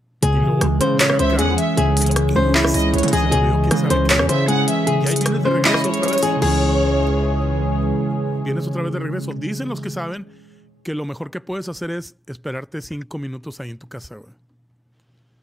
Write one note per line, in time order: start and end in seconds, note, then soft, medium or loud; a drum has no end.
0.23 0.41 C#2 loud
0.23 1.19 C#3 medium
0.23 6.38 E3 medium
0.23 6.38 G#3 medium
0.23 6.38 C#4 medium
0.23 6.38 G#4 medium
0.23 0.77 G#4 loud
0.23 closed hi-hat medium
0.42 1.39 E3 medium
0.61 0.80 C#2 loud
0.61 1.38 G#3 medium
0.61 cross-stick medium
0.61 closed hi-hat medium
0.81 1.18 C#3 loud
0.81 1.18 C#4 loud
0.81 0.97 C5 medium
0.81 closed hi-hat medium
1.00 1.97 C#5 medium
1.00 1.17 C#5 medium
1.00 clap loud
1.00 closed hi-hat medium
1.10 cross-stick medium
1.19 1.40 C#2 loud
1.19 2.16 C#4 medium
1.19 1.36 C5 medium
1.19 1.38 E5 medium
1.19 closed hi-hat medium
1.39 1.57 E2 loud
1.39 2.15 G#3 loud
1.39 1.75 G#4 medium
1.39 1.57 F#5 medium
1.39 closed hi-hat medium
1.58 1.96 E3 medium
1.58 1.77 E5 medium
1.58 closed hi-hat medium
1.77 2.33 C#2 loud
1.77 2.74 C#3 loud
1.77 2.32 G#4 loud
1.77 closed hi-hat medium
1.97 2.94 E3 medium
1.97 closed hi-hat medium
1.97 open hi-hat medium
2.02 closed hi-hat medium
2.06 closed hi-hat medium
2.11 closed hi-hat medium
2.16 2.92 G#3 medium
2.16 cross-stick medium
2.16 closed hi-hat medium
2.36 2.73 C#2 loud
2.36 2.73 C#4 loud
2.36 2.52 C5 medium
2.55 3.09 E4 medium
2.55 3.32 C#5 medium
2.55 clap loud
2.64 cross-stick loud
2.74 2.93 C#2 loud
2.74 3.32 C#4 medium
2.74 2.93 D#5 medium
2.74 closed hi-hat medium
2.94 3.03 C#2 loud
2.94 3.32 G#3 loud
2.94 3.12 C#5 medium
2.94 closed hi-hat soft
2.98 closed hi-hat medium
3.03 3.12 C#3 loud
3.03 closed hi-hat medium
3.08 closed hi-hat medium
3.13 3.32 C#2 loud
3.13 3.32 E3 medium
3.13 3.29 G#4 medium
3.13 3.31 D#5 medium
3.13 closed hi-hat medium
3.32 3.69 C#2 loud
3.32 4.29 C#3 medium
3.32 3.86 G#4 loud
3.32 closed hi-hat medium
3.52 4.48 E3 medium
3.71 3.90 C#3 loud
3.71 4.47 G#3 medium
3.71 cross-stick medium
3.71 closed hi-hat medium
3.90 4.21 C#2 loud
3.90 4.28 C#4 loud
3.90 4.07 C5 medium
3.90 closed hi-hat medium
4.10 5.07 C#5 medium
4.10 4.26 C#5 medium
4.10 clap loud
4.10 closed hi-hat medium
4.19 4.29 E2 loud
4.19 cross-stick loud
4.29 4.66 C#3 loud
4.29 5.26 C#4 medium
4.29 4.45 C5 medium
4.29 4.48 E5 medium
4.29 closed hi-hat medium
4.48 5.25 G#3 loud
4.48 4.85 G#4 medium
4.48 4.67 F#5 medium
4.48 closed hi-hat medium
4.68 5.05 E3 medium
4.68 4.86 E5 medium
4.68 closed hi-hat medium
4.87 5.84 C#3 loud
4.87 5.42 G#4 loud
4.87 closed hi-hat medium
5.07 6.03 E3 medium
5.07 closed hi-hat medium
5.07 open hi-hat medium
5.11 closed hi-hat medium
5.16 closed hi-hat medium
5.21 closed hi-hat medium
5.26 6.02 G#3 medium
5.26 cross-stick medium
5.26 closed hi-hat medium
5.45 5.83 C#4 loud
5.45 5.62 C5 medium
5.65 6.19 E4 medium
5.65 6.42 C#5 medium
5.65 5.83 D#5 medium
5.65 clap loud
5.74 cross-stick loud
5.84 6.42 C#4 medium
5.84 6.38 C#5 loud
5.84 closed hi-hat medium
5.94 closed hi-hat medium
6.03 6.42 G#3 loud
6.03 closed hi-hat medium
6.08 closed hi-hat medium
6.13 closed hi-hat medium
6.18 closed hi-hat medium
6.23 6.39 E3 medium
6.23 6.39 G#4 medium
6.23 closed hi-hat medium
6.36 10.04 C#3 medium
6.36 10.08 E3 medium
6.42 7.93 C#2 loud
6.42 10.10 E3 medium
6.42 10.10 G#3 medium
6.42 10.12 G#3 medium
6.42 10.10 C#4 medium
6.42 10.10 G#4 medium
6.42 7.54 G#4 medium
6.42 7.54 C#5 loud
6.42 crash medium
6.48 10.16 C#4 medium